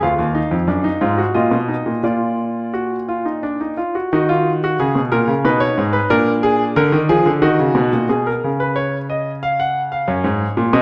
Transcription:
grand piano
0.02 D2 F4 F5
0.19 D#2
0.35 D#4
0.51 F2
0.67 F#2 D4
0.84 D#4
1.01 G#2 F4
1.18 F#4
1.34 A#2 F4 D#5
1.51 B2
1.69 D#4
1.86 A#2
2.03 A#2 F4 D5
2.74 F#4
3.08 F4
3.25 D#4
3.43 D4
3.61 D#4
3.77 F4
3.95 F#4
4.13 D#3 D#4 F#4
4.29 F4
4.64 F#4
4.79 C#3 G#4
4.95 B2
5.12 A#2 A#4
5.28 C#3
5.45 B2 D#4 B4
5.60 C#5
5.78 G#2
5.93 B4
6.10 A#2 D4 A#4
6.43 G#4
6.76 D3 A#4
6.92 D#3
7.09 F3 G#4
7.26 D3
7.42 D#3 D#4 F#4
7.60 C#3
7.75 B2
7.93 A#2
8.09 B2 G#4
8.27 A#4
8.44 C#3
8.60 B4
8.76 C#5
9.10 D#5
9.43 F5
9.60 F#5
9.92 F5
10.08 F#2 C#5
10.24 G#2
10.57 A#2
10.73 B2 D#5

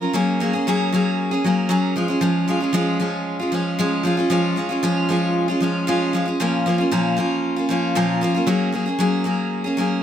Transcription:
steel-string acoustic guitar
0.00 C#4 F4 A#4
0.13 F#3 A#3 C#4 G#4
0.40 F#3 A#3 C#4 G#4
0.53 A#3 C#4 G#4
0.67 F#3 A#3 C#4 G#4
0.92 F#3 A#3 C#4 G#4
1.31 A#3 C#4 G#4
1.44 F#3 A#3 C#4 G#4
1.69 F#3 A#3 C#4 G#4
1.96 F3 G#3 C#4 F4
2.08 G#3 C#4 F4
2.21 F3 G#3 C#4 F4
2.48 F3 G#3 C#4 F4
2.61 G#3 C#4 F4
2.73 F3 G#3 C#4 F4
3.00 F3 G#3 C#4 F4
3.39 G#3 C#4 F4
3.52 F3 G#3 C#4 F4
3.79 F3 G#3 C#4 F4
4.03 F3 G#3 C#4 F4
4.17 G#3 C#4 F4
4.30 F3 G#3 C#4 F4
4.56 F3 G#3 C#4 F4
4.69 G#3 C#4 F4
4.83 F3 G#3 C#4 F4
5.09 F3 G#3 C#4 F4
5.48 G#3 C#4 F4
5.60 F3 G#3 C#4 F4
5.87 F3 G#3 C#4 F4
6.13 F3 G#3 C#4 F4
6.26 G#3 C#4 F4
6.40 A#2 F3 A#3 C#4 F4
6.66 F3 A#3 C#4 F4
6.78 A#3 C#4 F4
6.91 A#2 F3 A#3 C#4 F4
7.17 F3 A#3 C#4 F4
7.56 A#3 C#4 F4
7.69 F3 A#3 C#4 F4
7.95 A#2 F3 A#3 C#4 F4
8.21 F3 A#3 C#4 F4
8.34 A#3 C#4 F4
8.47 F#3 A#3 C#4 G#4
8.72 F#3 A#3 C#4 G#4
8.86 A#3 C#4 G#4
8.99 F#3 A#3 C#4 G#4
9.24 F#3 A#3 C#4 G#4
9.64 A#3 C#4 G#4
9.77 F#3 A#3 C#4 G#4

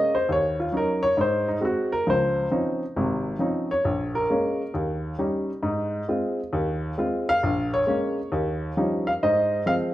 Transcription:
grand piano
Already playing: G#3 A#3 C#4 D#5
0.15 C5
0.29 D#2 C#5
0.60 F4
0.72 F#3 C#4 D#4
0.77 A#4
1.03 C#5
1.17 G#2 C5
1.48 D#4
1.61 G#3 C4 F#4
1.65 F#4
1.92 A#4
2.07 C#2 F3 C5
2.51 F3 C4 C#4 D#4
2.96 G#1 C3
3.39 F3 C4 C#4 D#4
3.71 C#5
3.85 A#1
4.15 A#4
4.30 G#3 A#3 C#4
4.74 D#2
5.19 G3 C#4 D#4
5.63 G#2
6.09 G#3 C4 F4
6.53 D#2
6.98 G#3 C4 F4
7.29 F5
7.43 A#1
7.74 C#5
7.87 G#3 A#3 C#4
8.32 D#2
8.77 F3 G3 C#4 D#4
9.07 F5
9.23 G#2 C5 D#5
9.66 F3 G#3 C4 F5

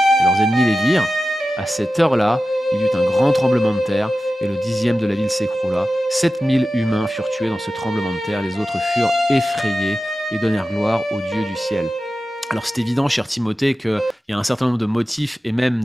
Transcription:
violin
Already playing: G5
0.55 D#5
1.40 D5
1.69 C5
5.11 C5
6.41 D5
7.18 C5
7.43 A#4
8.56 F5
9.59 D#5
10.59 D5
11.32 A#4
11.55 C5
12.02 A#4
13.96 C5

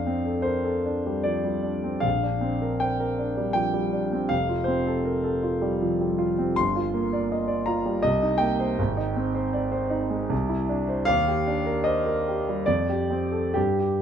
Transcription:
grand piano
Already playing: F2 D4 F5
0.07 C4
0.25 A4
0.42 A#4 C5
0.65 A4
0.86 D4
1.06 G3
1.23 F3 D5
1.44 G3
1.63 D4
1.84 C4
2.00 A#1 F5
2.23 D4
2.41 C4
2.62 A#4
2.80 C5 G5
3.00 A#4
3.19 D4
3.37 G3
3.53 F3 G5
3.74 G3
3.93 D4
4.12 C4
4.29 F1 F5
4.49 F4
4.64 C4 C5
4.87 A4
5.05 A#4
5.24 A4
5.43 F4
5.62 G3
5.82 F3
6.01 G3
6.18 F4
6.38 C4
6.56 G1 C6
6.76 F4
6.94 A#3
7.13 D5
7.32 D#5
7.48 D5
7.66 F4 A#5
7.86 G3
8.03 C2 D#5
8.22 D#4
8.38 A#3 G5
8.60 C5
8.79 G#1
8.97 D#4
9.16 C4
9.34 C5
9.53 D5
9.72 C5
9.90 D#4
10.10 G#3
10.30 C2
10.49 E4
10.69 D4
10.89 C5
11.05 D#2 F5
11.28 G4
11.47 D4
11.66 A#4
11.84 C5 D#5
12.06 A#4
12.28 G4
12.49 G3
12.66 F2 D5
12.89 G4
13.10 C4
13.32 A4
13.54 G2 G4
13.80 G4

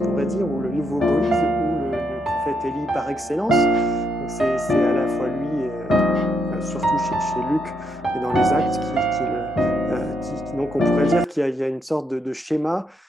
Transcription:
upright piano
Already playing: C2 F3 A3 F4 C5 D5 D#5
1.00 D2 F3 A#3 F4 D5
1.31 F5
1.93 D5
2.26 A5
2.88 G5
3.49 A#1 F3 A#3 D4 F5
4.40 D#5
4.69 A#1 F3 A#3 D4 D5
5.90 A#1 G3 C4 D#4 D#5
6.83 A#5
7.12 A5
8.04 G5
8.30 A1 A5
8.34 F#3 C4 D#4 F#5
8.96 F5
9.56 A1 F#3 C4 D#4 D#5
10.80 A#1 F3 A#3 D4 D5
11.12 F5

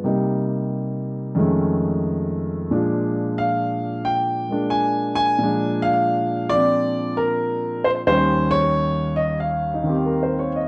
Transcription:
grand piano
0.04 C3 G3 A#3 D#4
1.35 F2 D#3 G#3 A3
1.40 C#4
2.71 A#2 F3 G#3 D4
3.38 F5
4.05 G5
4.49 G#3 A#3 D4
4.70 G#5
5.15 G#5
5.38 A#2 F3 G#3
5.43 D4
5.82 F5
6.49 F3 C4 D5
7.17 A#4
7.84 C5
8.07 D#2 D#3 G3 C#4 C5
8.51 C#5
9.16 D#5
9.40 F5
9.74 D#4
9.84 D#3 C4
9.89 G4
10.06 A#4
10.23 C5
10.39 C#5
10.56 D#5

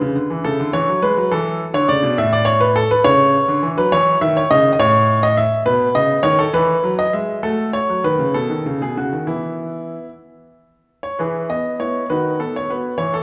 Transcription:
grand piano
Already playing: E4 B4
0.01 C#3
0.15 D3
0.30 E3
0.44 C#3 E4 A4
0.60 D3
0.73 E3 C#5
0.89 F#3
1.02 G#3 B4
1.17 F#3
1.32 E3 A4
1.74 D3 C#5
1.88 C#3 D5
2.03 B2
2.18 A2 E4 E5
2.33 D5
2.45 C#5
2.60 B4
2.76 A4
2.91 B4
3.04 C#3 C#5
3.48 D3
3.63 E3
3.77 F#3 B4
3.92 E3 E4 C#5
4.21 D#3 E5
4.37 C#5
4.51 C#3 D#5
4.73 D#5
4.79 A2 C#5
5.23 D#5
5.37 E5
5.66 B2 F#4 B4
5.95 C#3 D#5
6.23 D#3 C#5
6.39 A4
6.53 E3 B4
6.84 F#3
6.99 D#5
7.13 G#3 E5
7.43 A3 F#4 A4
7.73 C#5
7.89 F#3
8.04 D#3 B4
8.19 C#3
8.34 B2 A4
8.50 D#3
8.66 C#3
8.82 B2 G#4
8.97 C#3 F#4
9.13 D#3
9.27 E3 B3 E4
11.03 C#5
11.19 E3 E4 G#4 B4
11.50 B3 D#5
11.80 B3 E4 C#5
12.10 D#3 D#4 F#4 B4
12.40 B3 A4
12.56 C#5
12.70 B3 F#4 B4
12.98 E3 C#5
13.14 A4

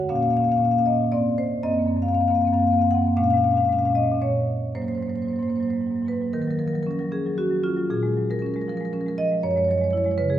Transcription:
marimba
0.09 A#2 A#3 C#4 F5
0.15 A#3 C#4 F5
0.21 A#2 F5
0.25 A#3 C#4
0.30 A#2 A#3 C#4 F5
0.37 A#2 A#3 F5
0.41 C#4 F5
0.49 A#2 A#3 C#4 F5
0.56 A#2 A#3 C#4 F5
0.63 A#3 C#4 F5
0.69 A#2 A#3 C#4 F5
0.78 A#2 A#3 C#4 F5
0.86 A#3 C#4 D#5
0.90 A#2 C#4
0.95 A#3
1.00 A#2 C#4
1.04 A#3
1.12 G#2 A#3 C4 D5
1.38 C5
1.63 F#2 A#3 C4 D#5
1.70 F#2 A#3 C4
1.79 A#3 C4
1.86 F#2 A#3 C4
1.96 F#2 A#3 C4
2.02 A#3 C4 F5
2.08 F#2 F5
2.12 A#3 C4 F5
2.20 F#2 A#3 C4 F5
2.28 F#2 A#3 C4 F5
2.35 A#3 C4 F5
2.41 F#2 F5
2.45 A#3 C4 F5
2.53 F#2 A#3 C4 F5
2.60 A#3 C4 F5
2.64 F#2 F5
2.71 F#2 A#3 C4 F5
2.79 A#3 C4 F5
2.84 F#2 C4
2.89 A#3 F#5
2.94 F#2 A#3 C4
3.02 C4
3.07 F#2 A#3
3.16 A#2 G#3 C#4 F5
3.24 A#2 G#3 C#4 F5
3.30 A#2 G#3 C#4 F5
3.37 C#4 F5
3.42 A#2 G#3 F5
3.48 G#3 C#4 F5
3.54 A#2 C#4 F5
3.60 A#2 G#3
3.65 C#4 F5
3.69 G#3 F5
3.73 A#2 C#4
3.79 G#3 C#4 F5
3.84 A#2 G#3 F5
3.90 A#2 C#4
3.95 G#3 C#4 D#5
4.03 A#2 G#3 C#4
4.11 A#2 G#3 C#4
4.22 A#2 G#3 C#4 C#5
4.75 G#2 F#3 A#3 C5
4.82 F#3 A#3 C5
4.87 G#2 C5
4.92 F#3 A#3 C5
4.97 G#2 F#3 A#3
5.02 C5
5.07 G#2 F#3 A#3 C5
5.15 G#2 F#3 A#3 C5
5.22 F#3 A#3 C5
5.28 G#2 A#3 C5
5.33 F#3 C5
5.38 G#2 F#3 A#3
5.43 C5
5.48 G#2 F#3 A#3 C5
5.56 A#3 C5
5.60 G#2 F#3 C5
5.65 F#3 A#3
5.70 G#2 A#3 C5
5.77 G#2 F#3
5.82 A#3
5.87 G#2 F#3 A#3
5.96 F#3 A#3
6.02 G#2 F#3
6.06 A#3 B4
6.12 G#2 F#3 A#3
6.21 G#2 F#3 A#3
6.33 D#3 A#4
6.42 A#4
6.47 F#3 A#4
6.59 F3 A#4
6.67 A#4
6.73 F#3 A#4
6.83 C#4 A#4
6.91 A#4
6.99 F#3 A#4
7.12 C#4 G#4
7.26 F#3
7.38 C#4 F#4
7.51 F#3
7.63 C#4 F4
7.77 F#3
7.90 A#2 G#4
8.03 G#3
8.17 F#3
8.30 G#3 A#4
8.39 C#4 A#4
8.46 A#4
8.54 G#3 A#4
8.61 A#4
8.68 F3 A#4
8.77 G#3 A#4
8.85 A#4
8.93 C#4 A#4
9.01 A#4
9.06 G#3 A#4
9.18 F3 D#5
9.31 G#3
9.43 F#2 C#5
9.51 C#5
9.56 G#3 C#5
9.64 F#3 C#5
9.71 C#5
9.78 G#3 C#5
9.84 C#5
9.91 E4 C#5
9.98 C#5
10.04 G#3 C#5
10.11 C#5
10.18 C#3 B4
10.30 G#3 G#4

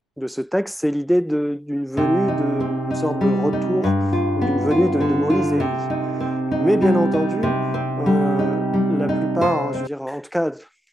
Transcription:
nylon-string guitar
1.97 C3
2.28 D#4
2.60 C4
2.91 D#4
3.21 G3
3.53 D#4
3.84 G2
4.13 F4
4.41 B3
4.71 F4
5.00 D3
5.30 F4
5.60 C3
5.90 D#4
6.20 C4
6.51 D#4
6.82 G3
7.13 D#4
7.43 C3
7.74 C4
8.06 G3
8.39 D#4
8.74 G3
9.09 D#4
9.41 C3 C5
9.74 C4

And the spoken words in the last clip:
ce texte, c'est l'idée d'une venue ou d'une sorte de retour ou d'une venue de, Moïse et Élie. Mais bien entendu, euh, la plupart, je veux dire, en tout cas